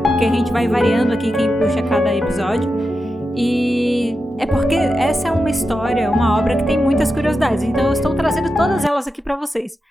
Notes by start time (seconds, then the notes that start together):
0.05 F2 G#5
0.19 B3
0.32 G#4
0.44 B3
0.57 F3
0.70 G#4
0.81 F#2 B4
0.97 A3
1.10 A4
1.23 A3
1.34 C#3 C#5
1.48 A4
1.61 F2 D5
1.77 B3
1.91 G#4 C#5
2.08 B3
2.22 F3 B4
2.38 G#4
2.53 F#2 A4
2.72 A3
2.89 F#4
3.04 A3
3.20 C#3
3.35 F#4
3.52 E4
3.68 F#4
3.85 C#4
4.02 A3
4.18 B3
4.35 A3
4.49 F#1 F#2 C#5
4.63 D5
4.77 A3 C#4 F#4 F#5
4.90 E5
5.04 A3 C#4 F#4 D5
5.31 F#1 F#2 E5
5.60 A3 C#4 F#4
5.85 A3 C#4 F#4 F#5
6.13 E1 E2 G#5
6.39 G#3 C#4 G#4 E5
6.53 D5
6.67 G#3 C#4 G#4 C#5
6.93 D1 D2 D5
7.24 F#3 B3 B4
7.51 F#3 B3 B4
7.74 C#1 C#2 C#5
8.04 F3 C#4 G#4
8.28 F3 C#4 G#4 A5
8.56 C#1 C#2 G#5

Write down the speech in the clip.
Porque a gente vai variando aqui quem puxa cada episódio. E é porque essa é uma história, uma obra que tem muitas curiosidades. Então eu estou trazendo todas elas aqui pra vocês.